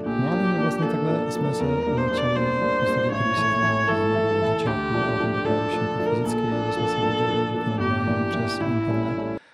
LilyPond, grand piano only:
\new Staff \with { instrumentName = "Grand piano" } { \time 4/4 \key bes \lydian \tempo 4 = 77 \tuplet 3/2 { bes,,8 <f bes d'>8 <f bes d'>8 <f bes d'>8 <f bes d'>8 <f bes d'>8 e,8 <g bes d'>8 <g bes d'>8 <g bes d'>8 <g bes d'>8 <g bes d'>8 } | \tuplet 3/2 { a,,8 <e a e'>8 <e a e'>8 <e a e'>8 <e a e'>8 <e a e'>8 d,8 <f a d'>8 <f a d'>8 <f a d'>8 <f a d'>8 <f a d'>8 } | \tuplet 3/2 { bes,,8 <f bes d'>8 <f bes d'>8 <f bes d'>8 <f bes d'>8 <f bes d'>8 g,,8 <e bes d'>8 <e bes d'>8 a,,8 <g a cis'>8 <g a cis'>8 } | }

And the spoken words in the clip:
no a takže vlastně takhle jsme se začali v podstatě jako kdyby seznamovat znovu od začátku, ale tentokrát už jako fyzicky, že jsme se viděli, že to nebylo jenom přes internet.